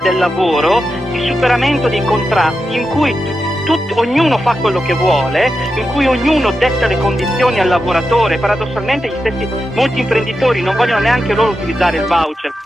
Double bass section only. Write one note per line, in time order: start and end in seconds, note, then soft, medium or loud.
0.00 0.47 C2 soft
0.52 1.71 B1 medium
1.72 2.33 C2 medium
2.33 2.94 A1 medium
2.94 3.95 G1 soft
4.17 5.36 C2 soft
5.40 6.59 B1 medium
6.61 7.20 C2 medium
7.22 7.84 G1 medium
7.83 8.87 C2 soft
9.09 9.64 C2 medium
9.72 10.26 C2 soft
10.33 10.87 C2 medium
10.94 11.49 C2 medium
11.56 12.10 B1 soft
12.17 12.24 B1 soft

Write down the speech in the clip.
del lavoro, di superamento dei contratti in cui tu, tut, ognuno fa quello che vuole, in cui ognuno desta le condizioni al lavoratore. Paradossalmente stessi molti imprenditori non vogliono neanche loro utilizzare il voucher